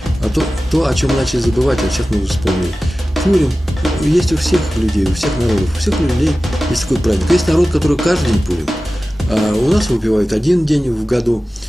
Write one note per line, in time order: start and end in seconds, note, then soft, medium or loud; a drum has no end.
0.06 0.56 C2 loud
0.06 kick loud
0.06 closed hi-hat medium
0.06 ride medium
0.15 ride soft
0.15 shaker soft
0.23 snare medium
0.23 closed hi-hat medium
0.23 ride medium
0.23 shaker medium
0.32 ride soft
0.40 snare loud
0.40 closed hi-hat medium
0.40 ride medium
0.58 1.25 C2 loud
0.58 cross-stick soft
0.58 snare soft
0.58 open hi-hat medium
0.58 ride medium
0.58 shaker medium
0.66 snare soft
0.75 closed hi-hat medium
0.75 ride medium
0.92 kick loud
0.92 closed hi-hat medium
0.92 ride medium
0.92 shaker medium
1.01 cross-stick soft
1.01 snare soft
1.09 snare loud
1.09 closed hi-hat medium
1.09 ride medium
1.18 kick medium
1.27 1.35 G1 medium
1.27 open hi-hat medium
1.27 ride medium
1.27 shaker medium
1.36 snare soft
1.44 1.94 C2 loud
1.44 kick loud
1.44 closed hi-hat medium
1.44 ride medium
1.53 snare soft
1.53 shaker soft
1.61 snare soft
1.61 closed hi-hat medium
1.61 ride medium
1.61 shaker medium
1.70 snare soft
1.78 snare loud
1.78 closed hi-hat medium
1.78 ride medium
1.87 snare medium
1.95 2.32 C2 loud
1.95 cross-stick soft
1.95 snare soft
1.95 open hi-hat medium
1.95 shaker medium
2.12 cross-stick soft
2.12 closed hi-hat medium
2.12 ride medium
2.30 2.40 G1 loud
2.30 kick loud
2.30 snare soft
2.30 closed hi-hat medium
2.30 ride medium
2.30 shaker medium
2.39 2.46 F2 loud
2.47 snare loud
2.47 closed hi-hat medium
2.47 ride medium
2.56 ride soft
2.64 open hi-hat medium
2.64 ride medium
2.64 shaker medium
2.73 cross-stick soft
2.82 3.32 D2 loud
2.82 kick loud
2.82 closed hi-hat medium
2.82 ride medium
2.91 ride soft
2.91 shaker soft
2.99 snare medium
2.99 closed hi-hat medium
2.99 ride medium
2.99 shaker medium
3.08 ride soft
3.16 snare loud
3.16 closed hi-hat medium
3.16 ride medium
3.33 4.01 D2 loud
3.33 cross-stick soft
3.33 snare soft
3.33 open hi-hat medium
3.33 ride medium
3.33 shaker medium
3.42 snare soft
3.51 closed hi-hat medium
3.51 ride medium
3.68 kick loud
3.68 closed hi-hat medium
3.68 ride medium
3.68 shaker medium
3.77 cross-stick soft
3.77 snare soft
3.85 snare loud
3.85 closed hi-hat medium
3.85 ride medium
3.94 kick medium
4.02 4.10 A1 medium
4.02 open hi-hat medium
4.02 ride medium
4.02 shaker medium
4.11 snare soft
4.20 4.70 D2 loud
4.20 kick loud
4.20 closed hi-hat medium
4.20 ride medium
4.28 snare soft
4.28 shaker soft
4.37 snare soft
4.37 closed hi-hat medium
4.37 ride medium
4.37 shaker medium
4.46 snare soft
4.54 snare loud
4.54 closed hi-hat medium
4.54 ride medium
4.63 snare medium
4.71 5.04 D2 loud
4.71 cross-stick soft
4.71 snare soft
4.71 open hi-hat medium
4.71 shaker medium
4.89 cross-stick soft
4.89 closed hi-hat medium
4.89 ride medium
5.06 5.39 A1 loud
5.06 kick loud
5.06 snare soft
5.06 closed hi-hat medium
5.06 ride medium
5.06 shaker medium
5.23 snare loud
5.23 closed hi-hat medium
5.23 ride medium
5.40 5.56 F2 medium
5.40 open hi-hat medium
5.40 ride medium
5.40 shaker medium
5.49 cross-stick soft
5.49 snare loud
5.49 ride medium
5.58 6.08 D#2 loud
5.58 kick loud
5.58 closed hi-hat medium
5.58 ride medium
5.66 ride soft
5.66 shaker soft
5.75 snare medium
5.75 closed hi-hat loud
5.75 ride medium
5.75 shaker medium
5.84 ride soft
5.92 snare loud
5.92 closed hi-hat medium
5.92 ride medium
6.09 6.77 D#2 loud
6.09 cross-stick soft
6.09 snare loud
6.09 open hi-hat medium
6.09 ride medium
6.09 shaker medium
6.18 snare soft
6.27 snare loud
6.27 closed hi-hat medium
6.27 ride medium
6.44 kick loud
6.44 snare loud
6.44 closed hi-hat loud
6.44 ride medium
6.44 shaker medium
6.53 cross-stick soft
6.53 snare loud
6.53 ride medium
6.61 snare loud
6.61 closed hi-hat medium
6.61 ride medium
6.70 kick medium
6.78 6.86 A#1 medium
6.78 open hi-hat medium
6.78 ride medium
6.78 shaker medium
6.87 snare soft
6.95 7.46 D#2 loud
6.95 kick loud
6.95 closed hi-hat medium
6.95 ride medium
7.04 snare soft
7.04 shaker soft
7.13 snare soft
7.13 closed hi-hat loud
7.13 ride medium
7.13 shaker medium
7.22 snare soft
7.30 snare loud
7.30 closed hi-hat medium
7.30 ride medium
7.39 snare medium
7.47 7.80 D#2 loud
7.47 cross-stick soft
7.47 snare soft
7.47 open hi-hat medium
7.47 shaker medium
7.56 shaker soft
7.64 cross-stick soft
7.64 closed hi-hat medium
7.64 ride medium
7.82 kick loud
7.82 snare soft
7.82 closed hi-hat loud
7.82 ride medium
7.82 shaker medium
7.99 snare loud
7.99 closed hi-hat medium
8.16 8.32 D#2 loud
8.16 snare loud
8.16 open hi-hat medium
8.16 ride medium
8.16 shaker medium
8.25 cross-stick medium
8.25 snare medium
8.25 ride medium
8.29 snare medium
8.29 ride medium
8.33 8.84 G1 loud
8.33 kick loud
8.33 closed hi-hat loud
8.33 ride medium
8.42 ride soft
8.42 shaker soft
8.51 snare medium
8.51 closed hi-hat medium
8.51 ride medium
8.51 shaker medium
8.60 ride soft
8.68 snare loud
8.68 closed hi-hat loud
8.68 ride medium
8.77 closed hi-hat soft
8.77 shaker soft
8.85 9.53 G1 loud
8.85 snare soft
8.85 open hi-hat medium
8.85 ride medium
8.85 shaker medium
8.94 snare soft
8.94 closed hi-hat soft
9.02 closed hi-hat loud
9.02 ride medium
9.20 kick loud
9.20 closed hi-hat medium
9.20 ride medium
9.20 shaker medium
9.29 snare soft
9.37 snare loud
9.37 closed hi-hat loud
9.37 ride medium
9.46 cross-stick soft
9.46 shaker soft
9.54 9.62 D1 medium
9.54 open hi-hat medium
9.54 ride medium
9.54 shaker medium
9.63 snare soft
9.71 9.97 G1 loud
9.71 kick loud
9.71 closed hi-hat loud
9.71 ride medium
9.80 cross-stick medium
9.80 snare soft
9.80 shaker soft
9.89 snare soft
9.89 closed hi-hat medium
9.89 ride medium
9.89 shaker medium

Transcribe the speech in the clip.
А то, то, о чем мы начали забывать, а сейчас мы вспомнили. Пурим есть у всех людей, у всех народов, у всех людей есть такой праздник. Есть народ, который каждый день Пурим. А у нас выпивают один день в году